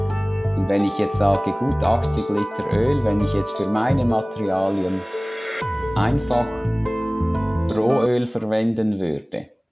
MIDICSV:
0, 0, Header, 1, 9, 480
1, 0, Start_track
1, 0, Key_signature, 0, "minor"
1, 0, Tempo, 689655
1, 70, Time_signature, 4, 2, 24, 8
1, 5611, End_track
2, 0, Start_track
2, 0, Title_t, "Hammered dulcimer"
2, 0, Program_c, 0, 15
2, 0, Note_on_c, 0, 67, 93
2, 0, Note_on_c, 0, 71, 92
2, 67, Note_on_c, 0, 69, 93
2, 547, Note_off_c, 0, 67, 0
2, 550, Note_on_c, 0, 67, 88
2, 675, Note_off_c, 0, 71, 0
2, 929, Note_on_c, 0, 71, 91
2, 1271, Note_off_c, 0, 69, 0
2, 1274, Note_on_c, 0, 69, 81
2, 1646, Note_off_c, 0, 71, 0
2, 1649, Note_on_c, 0, 71, 95
2, 1991, Note_off_c, 0, 71, 0
2, 1993, Note_on_c, 0, 71, 81
2, 2225, Note_on_c, 0, 74, 88
2, 2609, Note_off_c, 0, 71, 0
2, 2612, Note_on_c, 0, 71, 92
2, 2734, Note_off_c, 0, 67, 0
2, 3312, Note_off_c, 0, 69, 0
2, 3906, Note_off_c, 0, 71, 0
2, 3908, Note_on_c, 0, 71, 101
2, 3939, Note_off_c, 0, 74, 0
2, 4400, Note_on_c, 0, 69, 90
2, 4772, Note_on_c, 0, 72, 91
2, 4814, Note_off_c, 0, 71, 0
2, 5113, Note_on_c, 0, 71, 89
2, 5154, Note_off_c, 0, 72, 0
2, 5495, Note_on_c, 0, 74, 88
2, 5611, Note_off_c, 0, 69, 0
2, 5611, Note_off_c, 0, 71, 0
2, 5611, Note_off_c, 0, 74, 0
2, 5611, End_track
3, 0, Start_track
3, 0, Title_t, "Music box"
3, 0, Program_c, 1, 10
3, 0, Note_on_c, 1, 69, 78
3, 70, Note_off_c, 1, 69, 0
3, 309, Note_on_c, 1, 76, 71
3, 677, Note_off_c, 1, 76, 0
3, 694, Note_on_c, 1, 69, 70
3, 1021, Note_off_c, 1, 69, 0
3, 1028, Note_on_c, 1, 76, 81
3, 1397, Note_off_c, 1, 76, 0
3, 1410, Note_on_c, 1, 69, 70
3, 1739, Note_off_c, 1, 69, 0
3, 1750, Note_on_c, 1, 76, 72
3, 2117, Note_off_c, 1, 76, 0
3, 2131, Note_on_c, 1, 69, 77
3, 2460, Note_off_c, 1, 69, 0
3, 2470, Note_on_c, 1, 76, 73
3, 2837, Note_off_c, 1, 76, 0
3, 2852, Note_on_c, 1, 69, 76
3, 3180, Note_off_c, 1, 69, 0
3, 3192, Note_on_c, 1, 76, 75
3, 3558, Note_off_c, 1, 76, 0
3, 3573, Note_on_c, 1, 69, 73
3, 3901, Note_off_c, 1, 69, 0
3, 4055, Note_on_c, 1, 69, 74
3, 4382, Note_off_c, 1, 69, 0
3, 4392, Note_on_c, 1, 76, 78
3, 4758, Note_off_c, 1, 76, 0
3, 4774, Note_on_c, 1, 69, 75
3, 5101, Note_off_c, 1, 69, 0
3, 5111, Note_on_c, 1, 76, 71
3, 5478, Note_off_c, 1, 76, 0
3, 5494, Note_on_c, 1, 69, 72
3, 5611, Note_off_c, 1, 69, 0
3, 5611, End_track
4, 0, Start_track
4, 0, Title_t, "Synth texture"
4, 0, Program_c, 2, 99
4, 0, Note_on_c, 2, 57, 78
4, 0, Note_on_c, 2, 69, 76
4, 2949, Note_off_c, 2, 57, 0
4, 2949, Note_off_c, 2, 69, 0
4, 5611, End_track
5, 0, Start_track
5, 0, Title_t, "Analog synth pad"
5, 0, Program_c, 3, 89
5, 3907, Note_on_c, 3, 60, 91
5, 3911, Note_on_c, 3, 64, 73
5, 3912, Note_on_c, 3, 57, 87
5, 5611, Note_off_c, 3, 57, 0
5, 5611, Note_off_c, 3, 60, 0
5, 5611, Note_off_c, 3, 64, 0
5, 5611, End_track
6, 0, Start_track
6, 0, Title_t, "Fingered electric bass"
6, 0, Program_c, 4, 33
6, 0, Note_on_c, 4, 31, 83
6, 288, Note_off_c, 4, 31, 0
6, 307, Note_on_c, 4, 31, 95
6, 433, Note_off_c, 4, 31, 0
6, 789, Note_on_c, 4, 31, 93
6, 914, Note_off_c, 4, 31, 0
6, 1174, Note_on_c, 4, 38, 85
6, 1259, Note_off_c, 4, 38, 0
6, 1272, Note_on_c, 4, 29, 93
6, 1395, Note_off_c, 4, 29, 0
6, 1415, Note_on_c, 4, 38, 79
6, 1500, Note_off_c, 4, 38, 0
6, 1895, Note_on_c, 4, 31, 85
6, 2213, Note_off_c, 4, 31, 0
6, 2234, Note_on_c, 4, 31, 100
6, 2357, Note_off_c, 4, 31, 0
6, 2711, Note_on_c, 4, 31, 100
6, 2835, Note_off_c, 4, 31, 0
6, 4151, Note_on_c, 4, 33, 98
6, 4275, Note_off_c, 4, 33, 0
6, 4627, Note_on_c, 4, 33, 99
6, 4753, Note_off_c, 4, 33, 0
6, 5014, Note_on_c, 4, 40, 83
6, 5099, Note_off_c, 4, 40, 0
6, 5110, Note_on_c, 4, 31, 97
6, 5235, Note_off_c, 4, 31, 0
6, 5251, Note_on_c, 4, 40, 87
6, 5338, Note_off_c, 4, 40, 0
6, 5611, End_track
7, 0, Start_track
7, 0, Title_t, "Impact"
7, 0, Program_c, 5, 103
7, 3910, Note_on_c, 5, 60, 73
7, 5611, Note_off_c, 5, 60, 0
7, 5611, End_track
8, 0, Start_track
8, 0, Title_t, "Reverse cymbal"
8, 0, Program_c, 6, 119
8, 2950, Note_on_c, 6, 60, 76
8, 3910, Note_off_c, 6, 60, 0
8, 5611, End_track
9, 0, Start_track
9, 0, Title_t, "Drums"
9, 550, Note_on_c, 9, 54, 77
9, 620, Note_off_c, 9, 54, 0
9, 1510, Note_on_c, 9, 54, 76
9, 1580, Note_off_c, 9, 54, 0
9, 1896, Note_on_c, 9, 64, 56
9, 1966, Note_off_c, 9, 64, 0
9, 2477, Note_on_c, 9, 54, 77
9, 2546, Note_off_c, 9, 54, 0
9, 2718, Note_on_c, 9, 64, 58
9, 2788, Note_off_c, 9, 64, 0
9, 4391, Note_on_c, 9, 54, 81
9, 4460, Note_off_c, 9, 54, 0
9, 5351, Note_on_c, 9, 54, 71
9, 5421, Note_off_c, 9, 54, 0
9, 5611, End_track
0, 0, End_of_file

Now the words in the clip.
Und wenn ich jetzt sage, gut, 80 Liter Öl, wenn ich jetzt für meine Materialien einfach Rohöl verwenden würde,